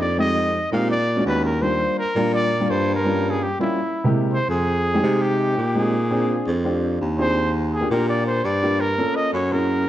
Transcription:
Already playing: baritone saxophone F2
0.01 trumpet D5
0.18 grand piano G#3 C4 D#4 G4, trumpet D#5
0.71 baritone saxophone A#2, grand piano G#3 C4 D#4 G4, trumpet F5
0.91 trumpet D5
1.16 grand piano G#3 C#4 D4 F#4
1.26 baritone saxophone D#2, trumpet B4
1.45 trumpet A#4
1.61 grand piano G3 A#3 D4 F4, trumpet C5
1.99 trumpet A#4
2.15 baritone saxophone A#2, grand piano G3 A#3 D4 F4
2.34 trumpet D5
2.60 grand piano G3 A#3 D4 F4
2.69 baritone saxophone G2, trumpet C5
2.94 trumpet A#4
3.05 grand piano G3 A#3 C#4 F4
3.31 trumpet G#4
3.43 trumpet G4
3.59 grand piano G3 A#3 C#4 F4, trumpet E4
4.04 grand piano C3 G#3 A#3 E4 G4
4.33 trumpet C5
4.49 baritone saxophone F2, trumpet G#4
4.94 grand piano G#3 C4 D#4 G4
5.03 baritone saxophone C3, grand piano G#3 C4 D#4 G4
5.22 trumpet G4
5.57 baritone saxophone A#2
5.75 grand piano G#3 C4 D#4 G4, trumpet G#4
6.11 grand piano C4 D4 F4 G#4
6.47 baritone saxophone F2
6.64 grand piano C4 D4 F4 G4
7.01 baritone saxophone D#2
7.18 grand piano C4 D4 F4 G#4, trumpet C5
7.73 trumpet G#4
7.81 grand piano A#3 D4 F4 G4
7.90 baritone saxophone A#2, grand piano A#3 D4 F4 G4, trumpet A#4
8.09 trumpet D5
8.27 trumpet C5
8.44 baritone saxophone G2, trumpet D5
8.62 grand piano A#3 D4 F4 G4
8.81 trumpet A#4
8.98 grand piano A#3 C#4 F4 A4
9.16 trumpet D#5
9.34 baritone saxophone F#2, trumpet C#5
9.51 grand piano A#3 C#4 E4 G#4, trumpet A#4

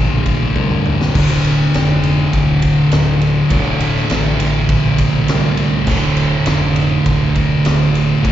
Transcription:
Already playing: fingered electric bass A#1, distorted electric guitar D2 A2 D3
0.26 kick, ride
0.56 fingered electric bass C2, high tom
0.71 mid tom
0.86 mid tom
1.01 snare
1.15 fingered electric bass D1, distorted electric guitar D2 A2 D3, kick, crash
1.45 ride
1.61 snare
1.74 fingered electric bass F1, snare, ride
2.04 ride
2.33 fingered electric bass D1, kick, ride
2.62 kick, ride
2.91 fingered electric bass D1, snare, ride
3.21 ride
3.50 fingered electric bass D1, distorted electric guitar D2 A2 D3, kick, ride
3.80 ride
3.96 snare
4.10 fingered electric bass A1, snare, ride
4.39 fingered electric bass A1, ride
4.69 fingered electric bass A#1, kick, ride
4.98 kick, ride
5.28 fingered electric bass C2, snare, ride
5.44 snare
5.57 ride
5.87 fingered electric bass D1, distorted electric guitar D2 A2 D3, kick, crash
6.17 ride
6.46 fingered electric bass F1, snare, ride
6.76 ride
7.06 fingered electric bass D1, kick, ride
7.36 kick, ride
7.64 fingered electric bass D1, snare, ride
7.81 snare
7.95 ride
8.23 fingered electric bass D1, distorted electric guitar D2 A2 D3, kick, ride

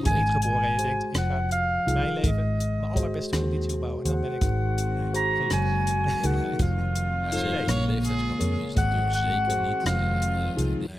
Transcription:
0.05 fingered electric bass G#1, tine electric piano G#3, clarinet G#5, kick, closed hi-hat
0.42 clarinet G#5, closed hi-hat
0.78 tine electric piano F#4 G#4 C5, closed hi-hat
1.14 fingered electric bass F1, tine electric piano F3, clarinet F#5, cross-stick, closed hi-hat
1.51 clarinet F5, closed hi-hat
1.87 fingered electric bass C2, tine electric piano D#4 F4 G#4, closed hi-hat
2.23 fingered electric bass G#1, tine electric piano G#3, clarinet D#5, kick, closed hi-hat
2.60 closed hi-hat
2.95 tine electric piano F#4 G#4 C5, kick, closed hi-hat
3.32 fingered electric bass D#2, tine electric piano F#4 G#4 C5, cross-stick, closed hi-hat
3.69 closed hi-hat
4.05 fingered electric bass D#2, tine electric piano F#4 G#4 C5, clarinet F#5, closed hi-hat
4.39 fingered electric bass G#1, string section D#3 G#3 C4 F#4, tine electric piano D#3, kick, closed hi-hat
4.78 closed hi-hat
5.13 tine electric piano F#4 G#4 C5, clarinet A#5, closed hi-hat
5.49 fingered electric bass F#1, tine electric piano F#3, string section A#3, clarinet G#5, cross-stick, closed hi-hat
5.87 closed hi-hat
6.23 fingered electric bass C#2, tine electric piano D#4 F#4 G#4 A#4, clarinet F#5, closed hi-hat
6.59 fingered electric bass F1, tine electric piano F3, string section A3 C4 F4, clarinet F5, kick, closed hi-hat
6.95 closed hi-hat
7.32 tine electric piano D#4 F4 A4, violin C5, closed hi-hat
7.66 fingered electric bass A#1, string section C#3 G#3 A#3 F4, tine electric piano A#3, violin C#5, cross-stick, closed hi-hat
8.04 violin G#4, closed hi-hat
8.39 fingered electric bass F2, tine electric piano G#4 A#4 C#5, closed hi-hat
8.75 fingered electric bass G#1, string section D#3 C4 F#4, tine electric piano G#3, clarinet F#5, kick, closed hi-hat
9.13 clarinet F#5, closed hi-hat
9.48 tine electric piano F#4 G#4 C5, closed hi-hat
9.83 fingered electric bass F1, tine electric piano F3, string section F4, clarinet F5, cross-stick, closed hi-hat
10.22 closed hi-hat
10.56 fingered electric bass C2, tine electric piano D#4 F4 G#4, closed hi-hat

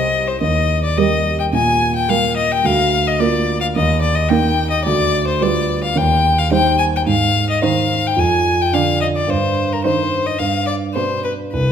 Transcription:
Already playing: grand piano C2 G4 C5, cello G3, violin D#5
0.27 violin C5
0.41 grand piano D#2, violin D#5
0.84 violin D5
0.97 cello G3, grand piano G3 G4 A#4, violin D#5
1.40 violin G5
1.53 grand piano A#2, violin G#5
1.95 violin G5
2.08 cello G3, grand piano G3 G4 A#4, violin F5
2.37 violin D#5
2.52 violin G5
2.64 grand piano D2, violin F5
3.07 violin D#5
3.19 cello A#3, grand piano F4 A#4, violin D5
3.61 violin F5
3.75 grand piano D#2, violin D#5
4.02 violin D5
4.15 violin D#5
4.29 cello A#3, grand piano D#4 A#4, violin G5
4.70 violin D#5
4.85 grand piano D2, violin D5
5.27 violin C5
5.41 cello G3, grand piano F4 B4, violin D5
5.84 violin F5
5.95 grand piano D#2, violin G5
6.38 violin F5
6.51 cello G3, grand piano D#4 C5, violin G5
6.78 violin G#5
6.96 violin G5
7.06 grand piano G#2, violin F5
7.50 violin D#5
7.62 cello D#3, grand piano D#4 C5, violin F5
8.07 violin G5
8.16 grand piano F2, violin G#5
8.61 violin G5
8.72 cello D3, grand piano D4 D5, violin F5
9.01 violin D#5
9.16 violin D5
9.27 grand piano G2, violin C5
9.72 violin A#4
9.84 cello D#3, grand piano D#4 C5, violin C5
10.26 violin D#5
10.38 grand piano G2, violin F5
10.67 violin D5
10.94 cello B2, grand piano D4 B4, violin C5
11.24 violin B4
11.53 grand piano C2, violin B4

